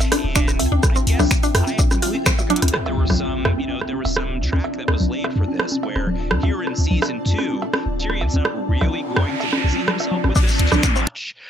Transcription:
Already playing: C4 F4 E5 G5
0.00 cowbell, shaker
0.12 D4, cross-stick, open hi-hat, high conga
0.24 D1
0.36 D4, finger snap, kick, shaker
0.48 cross-stick, shaker
0.59 D2, open hi-hat, cowbell
0.72 D2 D4, high conga
0.83 kick, cross-stick, shaker
0.96 C4, shaker
1.07 D2, open hi-hat
1.19 C2 D4, cross-stick, cowbell, low conga, shaker
1.31 finger snap, kick, shaker
1.43 D4, open hi-hat, shaker
1.54 F2, cross-stick, open hi-hat
1.67 high conga, shaker
1.78 D4, kick, cowbell, shaker
1.91 cross-stick, high conga, shaker
2.02 F4, open hi-hat
2.15 high conga
2.26 C4, finger snap, kick, cross-stick, low conga, shaker
2.39 cowbell, shaker
2.50 D4, closed hi-hat, low conga
2.56 closed hi-hat
2.62 D2, cross-stick, closed hi-hat, high conga
2.68 closed hi-hat
2.74 C4 D4, cross-stick, impact
2.86 cowbell
2.97 D2
3.03 F4
3.10 C2, cross-stick, low conga
3.45 F2, cross-stick, cowbell
3.58 D5, high conga
3.69 high conga
3.81 cross-stick
3.93 high conga
4.02 D1 A5, cowbell
4.17 cross-stick
4.40 D2
4.53 D2, cross-stick, high conga
4.64 cowbell
4.88 D2, cross-stick
5.00 C2, low conga
5.24 cross-stick, cowbell
5.36 F2
5.48 high conga
5.60 cross-stick
5.72 high conga
5.83 cowbell
5.96 D1, cross-stick, high conga
6.07 low conga
6.31 D2, cross-stick, low conga
6.43 D2, cowbell, high conga
6.67 cross-stick
6.78 D2
6.91 C2, low conga
7.02 cross-stick, cowbell
7.26 F2
7.38 cross-stick, high conga
7.50 high conga
7.62 cowbell
7.74 cross-stick, high conga
7.86 D1
8.10 cross-stick
8.21 D2, cowbell
8.34 D2, high conga
8.45 cross-stick, noise sweep
8.69 D2
8.81 C2, cross-stick, cowbell, low conga
9.16 F2, cross-stick
9.29 high conga
9.40 cowbell
9.53 cross-stick, high conga
9.64 C2
9.76 high conga
9.88 cross-stick, low conga
10.00 cowbell
10.12 low conga
10.24 A1, cross-stick, high conga
10.36 D4, kick, downlifter, shaker
10.48 shaker
10.59 D2, closed hi-hat
10.72 C2 D4, cross-stick, low conga, shaker
10.83 finger snap, kick, shaker
10.96 C4, shaker

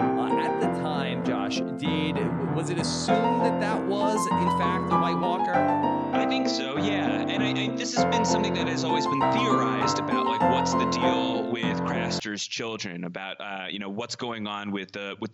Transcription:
0.00 C2 C3 G4 G5
0.30 E3 A#3 C4 A#4 A#5
0.47 G4 G5
0.62 F1 F2 F4 F5
0.93 F3 A3 C4
1.24 C2 C3
1.55 F3 A3 C4
1.85 F1 F2
2.16 E1 E2
2.47 D1 D2
2.78 E1 E2
3.08 F1 F2 A4 C5 F5
3.24 A#5
3.40 F3 A3 C4 C5 F5 A5
3.71 C2 C3
4.01 F3 A3 C4 A5
4.16 C6
4.31 F1 F2 A#5
4.47 B5
4.62 G#3 B3 F4 C#6
4.91 F2 F3 G#5 B5 D6
5.23 G#3 B3 F4 A#5
5.39 G#5
5.53 G1 G2 C5 E5 G5
5.68 A5
5.83 A#3 C4 E4 A#5
6.13 C2 C3 C5 E5 G5
6.45 A#3 C4 E4
6.76 G1 G2
7.05 A#3 C4 E4
7.36 C2 C3
7.67 A#3 C4 E4
7.96 F1 F2 A4 C5 F5
8.13 A#5
8.28 A3 C4 F4 C5 F5 A5
8.59 C2 C3
8.89 A3 C4 F4 A5
9.06 C6
9.21 C2 C3 E5 G5 A#5
9.37 C6
9.50 A#3 C4 G4 D6
9.81 G1 G2 A#5 C6 E6
10.11 A#3 C4 G4 C6
10.26 A#5
10.40 F1 F2 C5 F5 A5
10.57 A#5
10.72 A3 C4 F4 C6
11.02 C2 C3 C5 F5 A5
11.33 A3 C4 F4
11.63 F1 F2
11.94 A3 C4 F4

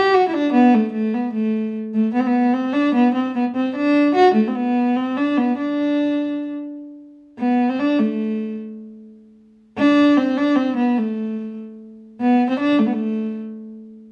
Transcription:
Already playing: G4
0.14 F#4
0.28 E4
0.34 D4
0.53 B3
0.74 A3
0.92 A3
1.14 B3
1.33 A3
1.94 A3
2.13 B3
2.20 C4
2.27 B3
2.54 C4
2.73 D4
2.95 B3
3.14 C4
3.36 B3
3.55 C4
3.76 D4
4.15 F#4
4.34 A3
4.48 C4
4.55 B3
4.96 C4
5.17 D4
5.38 B3
5.58 D4
7.39 B3
7.69 C4
7.79 D4
7.99 A3
9.78 D4
10.17 C4
10.37 D4
10.56 C4
10.77 B3
10.98 A3
12.20 B3
12.49 C4
12.60 D4
12.79 A3
12.87 B3
12.93 A3

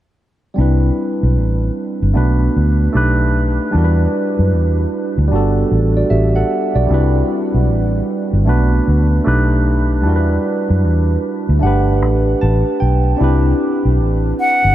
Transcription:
0.54 G3 C4 D4
0.58 C2 E4 B4
1.23 B1
1.38 A1
2.02 G1
2.14 B1 A3 B3 D4 F#4 B4
2.56 D2
2.92 B1 A3 D4 D#4 G4
2.97 B4
3.71 G3 D4 E4
3.75 E2 F#4 A#4
3.84 B4
4.39 F#2
4.54 E2
5.18 D2
5.28 G3 A3 D4
5.32 G1 F#4 A4
5.36 B3
5.72 A1
5.97 F#4 D5
6.10 A1 G4 E5
6.36 A4 F#5
6.75 B1 F#4 D5
6.86 G3 C4 D4
6.90 C2 E4 B4
7.54 B1
7.69 A1
8.33 G1
8.45 B1 A3 B3 D4 F#4 B4
8.88 D2
9.24 B1 A3 D4 D#4 G4 B4
10.01 G3 D4 E4
10.06 E2 F#4 A#4
10.16 B4
10.70 F#2
10.85 E2
11.49 D2
11.59 G1 A3 D4 F#5
11.65 G4 B4
12.02 A1
12.41 A1 A5
12.80 B1 G5
13.17 C4 D4 E4
13.21 C2 G4 B4
13.85 B1
14.00 A1
14.40 F#5
14.65 G1

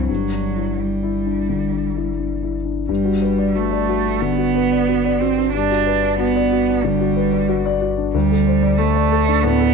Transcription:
Already playing: C2 G2 C4 E4
0.09 G1 G2 F#3
0.33 D4
0.56 E4
0.79 G3 D4
1.03 E4
1.26 D4
1.49 D3
1.72 D4
1.96 E4
2.19 D4
2.43 E4
2.65 D4
2.89 G1 G2 G3
3.05 F#4
3.22 B4
3.38 D5
3.55 A3 F#4
3.72 D5
3.89 F#4
4.05 D4
4.21 D3 B3
4.38 F#4
4.55 B4
4.72 D5
4.89 F#4
5.05 D5
5.20 C4 F#4
5.38 D4
5.53 G2 D4
5.71 F#4
5.86 B4
6.03 D5
6.19 B3 F#4
6.36 D5
6.52 F#4
6.69 D4
6.84 D3 G3
7.01 F#4
7.17 B4
7.33 D5
7.49 F#4
7.66 D5
7.81 F#4
7.98 D4
8.14 D2 G3
8.31 A4
8.47 C5
8.63 D5
8.78 A3 A4
8.96 D5
9.12 A4
9.28 D4
9.43 A2 B3
9.60 A4

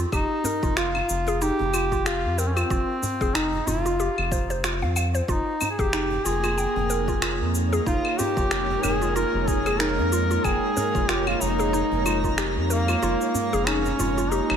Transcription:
0.00 F4
0.12 F1 D#4 G4, kick, cabasa, claves
0.44 A#4, djembe tone, djembe bass, cabasa
0.63 F1 F4, kick, cabasa
0.77 F4, finger snap, cabasa
0.95 djembe tone, claves
1.09 F1, cabasa
1.27 G#4, djembe slap, cabasa
1.42 D#4 G4, cabasa
1.59 F1, djembe tone
1.74 F4, cabasa, claves
1.92 F4, kick, cabasa
2.06 F4 G4, finger snap, cabasa
2.24 F2
2.38 C4 A#4, cabasa
2.46 C#4
2.54 C4 F4, cabasa, claves
2.70 F1 F4, kick, cabasa
3.02 djembe tone, djembe bass, cabasa
3.21 F1 G#4, kick, cabasa
3.34 D#4, finger snap, cabasa, claves
3.53 djembe tone
3.67 F1 F4, djembe bass, cabasa
3.85 F4, djembe slap, cabasa
4.00 G4, cabasa
4.18 F1, claves
4.32 C5, kick, djembe tone, cabasa
4.50 C5, djembe slap, cabasa
4.64 F4, finger snap, cabasa
4.82 F2 F5, djembe tone
4.96 F5, cabasa, claves
5.15 C5, cabasa
5.28 F1 A#3 D#4 F4 A#4, kick, cabasa
5.61 djembe tone, djembe bass, cabasa, claves
5.70 G#4
5.79 F1 G4 G#4, kick, cabasa
5.93 D#4, finger snap, cabasa
6.11 djembe tone
6.24 F1 D#4 F4 G#4, cabasa
6.36 C#5
6.43 F4, djembe slap, cabasa, claves
6.58 G5, cabasa
6.76 F1, djembe tone
6.90 A#4, cabasa
7.08 F4, kick, cabasa
7.21 G#3 F4, finger snap, cabasa, claves
7.40 F2
7.55 cabasa
7.73 G#4, cabasa
7.86 F1 D#4 F4, kick, cabasa
8.05 claves
8.19 F4 G4, djembe tone, djembe bass, cabasa
8.37 F1 F4, kick, cabasa
8.51 G4, finger snap, cabasa
8.70 djembe tone
8.83 F1 G#4 A#4, djembe bass, cabasa, claves
9.02 F4, djembe slap, cabasa
9.16 F4 A#4, cabasa
9.34 F1
9.48 G#4, kick, cabasa
9.66 G#4, djembe slap, cabasa, claves
9.80 D#4 A#4, finger snap, cabasa
9.98 F2, djembe tone
10.12 F4, cabasa
10.31 F4, cabasa
10.44 F1 G#4 G5, kick, cabasa, claves
10.77 A#4, djembe tone, djembe bass, cabasa
10.95 F1 F4, kick, cabasa
11.09 F4 G4, finger snap, cabasa
11.27 F4, djembe tone, claves
11.41 F1 D#4, cabasa
11.59 G#4, djembe slap, cabasa
11.73 D#4, cabasa
11.92 F1, djembe tone
12.06 F4, cabasa, claves
12.24 F4, kick, cabasa
12.38 G4, finger snap, cabasa
12.56 F2
12.70 A#3 A#4, cabasa
12.88 F4, cabasa, claves
13.03 F1 F4, cabasa
13.21 cabasa
13.34 djembe tone, djembe bass, cabasa
13.53 F1 G#4, cabasa
13.67 C#4 D#4, finger snap, cabasa, claves
13.84 djembe tone, cabasa
13.99 F1 F4, djembe bass, cabasa
14.18 F4, djembe slap, cabasa
14.31 D#4 G4, cabasa
14.50 F1, finger snap, claves

